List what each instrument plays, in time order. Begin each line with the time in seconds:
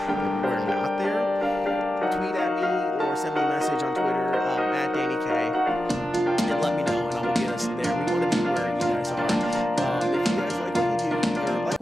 Already playing: grand piano G2 D3 D4 G4 A#4 D5 G5 A5, downlifter
0.08 grand piano G2 D3 D4 G4 A#4 G5
0.43 grand piano D4 G4 A#4 C5
0.68 grand piano D4 G4 A#4 G5
1.04 grand piano D4 G4 A#4 D5
1.41 grand piano D4 G4 A#4 F5
1.66 grand piano D4 G4 A#4 F5
2.01 grand piano F#3 D#4 F#4 A#4 F#5
2.37 grand piano D#4 F#4 A#4 F5
2.62 grand piano D#4 F#4 A#4 F5
2.99 grand piano D#4 F#4 A#4 A5
3.35 grand piano D#4 F#4 A#4 F#5
3.60 grand piano D#4 F#4 A#4 D#5
3.96 grand piano F#3 D#4 F#4 A#4 F#5
4.33 grand piano D#4 F#4 A#4 C5
4.57 grand piano D#4 F#4 A#4 D#5
4.93 grand piano D#4 F#4 A#4 F#5
5.30 grand piano D#4 F#4 A#4 F5
5.54 grand piano D#4 F#4 A#4 F#5
5.66 grand piano F3 D4 F4 A#4 F5
5.89 fingered electric bass F1, steel-string acoustic guitar D4, kick, closed hi-hat
6.14 steel-string acoustic guitar F4, closed hi-hat
6.26 grand piano D4 F4 A#4 G5
6.38 steel-string acoustic guitar F4, kick, snare, closed hi-hat
6.50 grand piano D4 F4 A#4 D5
6.62 fingered electric bass F2, steel-string acoustic guitar D4, closed hi-hat
6.86 fingered electric bass F1, grand piano D4 F4 A#4 F5, steel-string acoustic guitar F4, kick, closed hi-hat
7.12 closed hi-hat
7.23 grand piano D4 F4 A#4 F5, steel-string acoustic guitar D4
7.36 kick, snare, closed hi-hat
7.48 grand piano D4 F4 A#4 F5, closed hi-hat
7.59 grand piano F3, steel-string acoustic guitar A#3, closed hi-hat
7.84 fingered electric bass F1, steel-string acoustic guitar D4, grand piano D4 F4 A#4 F5, kick, closed hi-hat
8.07 steel-string acoustic guitar F4, closed hi-hat
8.20 grand piano D4 F4 A#4 F5
8.32 steel-string acoustic guitar F4, kick, snare, closed hi-hat
8.45 grand piano D4 F4 A#4 F5
8.56 fingered electric bass F2, steel-string acoustic guitar D4, grand piano D5, closed hi-hat
8.80 fingered electric bass F1, grand piano D4 F4 A#4 F5, steel-string acoustic guitar F4, kick, closed hi-hat
9.05 grand piano G5, closed hi-hat
9.17 steel-string acoustic guitar D4, grand piano D4 F4 A#4 D5
9.29 steel-string acoustic guitar A#3, grand piano A5, kick, snare, closed hi-hat
9.41 grand piano D4 F4 A#4 F5, closed hi-hat
9.53 grand piano F3 A#5, closed hi-hat
9.77 fingered electric bass F1, grand piano D4 F4 A#4 C5, steel-string acoustic guitar D4, kick, closed hi-hat
10.01 steel-string acoustic guitar F4, closed hi-hat
10.14 grand piano D4 F4 A#4 F5
10.26 steel-string acoustic guitar F4, kick, snare, closed hi-hat
10.37 grand piano D4 F4 A#4 F5
10.50 fingered electric bass F2, steel-string acoustic guitar D4, closed hi-hat
10.75 fingered electric bass F1, grand piano D4 F4 A#4 F5, steel-string acoustic guitar F4, kick, closed hi-hat
10.99 closed hi-hat
11.11 steel-string acoustic guitar D4, grand piano D4 F4 A#4 D5
11.23 kick, snare, closed hi-hat
11.35 grand piano D4 F4 A#4 D5, closed hi-hat
11.47 grand piano F3, steel-string acoustic guitar A#3, closed hi-hat
11.71 fingered electric bass F1, steel-string acoustic guitar D4, grand piano D4 F4, kick, closed hi-hat